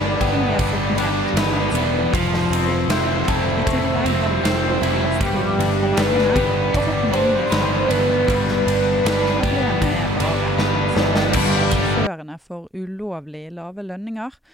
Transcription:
Already playing: picked electric bass G1, overdriven electric guitar G2 G3 D4 B4, clean electric guitar B3 D4
0.21 picked electric bass G1, overdriven electric guitar B3, clean electric guitar G4, kick, ride
0.59 picked electric bass G1, overdriven electric guitar G3 D4, clean electric guitar B3, kick, ride
0.98 overdriven electric guitar G3 D4, clean electric guitar D4, ride
1.34 picked electric bass G1, clean electric guitar B3, overdriven electric guitar B3, snare, ride
1.38 overdriven electric guitar B4
1.72 picked electric bass E1, clean electric guitar B3, overdriven electric guitar B3 D4, ride
2.12 picked electric bass F1, overdriven electric guitar F3, clean electric guitar F3, kick, ride
2.34 snare
2.50 picked electric bass F1, clean electric guitar C4, overdriven electric guitar C4, ride
2.88 picked electric bass F1, overdriven electric guitar E4 C5, clean electric guitar E4, snare, ride
3.27 picked electric bass F1, overdriven electric guitar C4 E4, clean electric guitar A4, kick, ride
3.65 picked electric bass F1, overdriven electric guitar A3 E4, clean electric guitar C4, kick, ride
4.04 picked electric bass F1, overdriven electric guitar F3 C4, clean electric guitar E4, ride
4.43 picked electric bass F1, clean electric guitar F3, overdriven electric guitar C4 C5, snare, ride
4.82 picked electric bass F1, clean electric guitar C4, overdriven electric guitar E4, ride
5.20 picked electric bass G1, overdriven electric guitar G2 G3, clean electric guitar B3, soft synth lead G4, kick, ride
5.58 picked electric bass G1, clean electric guitar B3, overdriven electric guitar D4, ride
5.97 picked electric bass G1, overdriven electric guitar D4 B4, clean electric guitar D4, soft synth lead B4, snare, ride
6.19 snare
6.34 picked electric bass G1, overdriven electric guitar B3, clean electric guitar G4, kick, ride
6.73 picked electric bass G1, overdriven electric guitar G3 D4, soft synth lead D5, kick, ride
7.11 overdriven electric guitar G3 D4, clean electric guitar D4, soft synth lead C5, ride
7.50 picked electric bass G1, overdriven electric guitar B3 B4, snare, ride
7.88 picked electric bass G1, overdriven electric guitar B3 D4, clean electric guitar B3, soft synth lead B4, ride
8.27 picked electric bass G1, overdriven electric guitar G2 G3, clean electric guitar B3, kick, ride
8.48 snare
8.65 picked electric bass G1, clean electric guitar B3, overdriven electric guitar D4, ride
9.04 picked electric bass G1, overdriven electric guitar D4 B4, clean electric guitar D4, snare, ride
9.26 snare
9.43 picked electric bass G1, overdriven electric guitar B3, clean electric guitar G4, kick, ride
9.82 picked electric bass G1, overdriven electric guitar G3 D4, clean electric guitar B3, kick, ride
10.20 picked electric bass G1, overdriven electric guitar G3 D4, clean electric guitar D4, ride
10.57 picked electric bass G1, overdriven electric guitar B3 B4, clean electric guitar B3, snare
10.96 picked electric bass G1, overdriven electric guitar B3 D4, clean electric guitar B3, snare
11.16 snare
11.33 picked electric bass G1, distorted electric guitar G2 D3 G3 B3 D4, overdriven electric guitar G2 G3, clean electric guitar B3, kick, crash
11.71 picked electric bass G1, overdriven electric guitar G3 B3, kick, ride

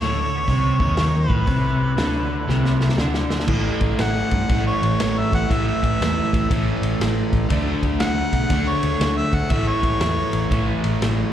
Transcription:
Already playing: picked electric bass D2, overdriven electric guitar D3, tonewheel organ C#4 E4 A4 C#5, harmonica C#5
0.36 tonewheel organ C#4 A4 B4 E5
0.48 picked electric bass C2, overdriven electric guitar C3, kick, open hi-hat
0.80 picked electric bass D#2, overdriven electric guitar D#3, kick
0.97 snare, open hi-hat
1.29 picked electric bass A1, overdriven electric guitar A2, harmonica B4, kick
1.45 picked electric bass C2, overdriven electric guitar C3, tonewheel organ C#4 E4 A4 C#5, kick, open hi-hat
1.86 tonewheel organ C#4 E4 A4 C#5
1.97 picked electric bass D2, overdriven electric guitar D3, snare, open hi-hat
2.39 tonewheel organ A3 E4 A4 C#5
2.48 picked electric bass C2, overdriven electric guitar C3, snare
2.65 snare
2.81 snare
2.89 snare
2.98 picked electric bass D2, overdriven electric guitar D3, snare
3.14 snare
3.30 snare
3.40 snare
3.47 picked electric bass A1, overdriven electric guitar A2 E3 A3, kick, crash
3.81 picked electric bass A1, kick, ride
3.99 picked electric bass A1, harmonica F#5, snare, ride
4.31 picked electric bass G2, kick, ride
4.49 picked electric bass A1, overdriven electric guitar A2 E3 A3, kick, ride
4.67 harmonica C#5
4.82 picked electric bass A1, ride
5.00 picked electric bass A1, snare, ride
5.18 harmonica E5
5.33 picked electric bass A1, harmonica F#5, kick, ride
5.49 picked electric bass A1, overdriven electric guitar A2 E3 A3, harmonica E5, kick, ride
5.68 harmonica E5
5.83 picked electric bass A1, kick, ride
6.00 picked electric bass E2, snare, ride
6.33 picked electric bass A1, kick, ride
6.50 picked electric bass A1, overdriven electric guitar A2 E3 A3, kick, ride
6.82 picked electric bass A1, ride
7.00 picked electric bass A1, snare, ride
7.33 picked electric bass A1, kick, ride
7.49 picked electric bass D2, overdriven electric guitar D3 A3 D4, kick, ride
7.83 picked electric bass D2, kick, ride
8.00 picked electric bass D2, harmonica F#5, snare, ride
8.32 picked electric bass B2, kick, ride
8.50 picked electric bass D2, overdriven electric guitar D3 A3 D4, kick, ride
8.68 harmonica C#5
8.83 picked electric bass D2, ride
9.00 picked electric bass D2, snare, ride
9.17 harmonica E5
9.33 picked electric bass D2, harmonica F#5, kick, ride
9.50 picked electric bass A1, overdriven electric guitar A2 E3 A3, harmonica E5, kick, ride
9.68 harmonica C#5
9.83 picked electric bass A1, kick, ride
10.01 picked electric bass E2, snare, ride
10.33 picked electric bass A1, ride
10.50 picked electric bass A1, overdriven electric guitar A2 E3 A3, kick, ride
10.84 picked electric bass A1, ride
11.02 picked electric bass A1, snare, ride

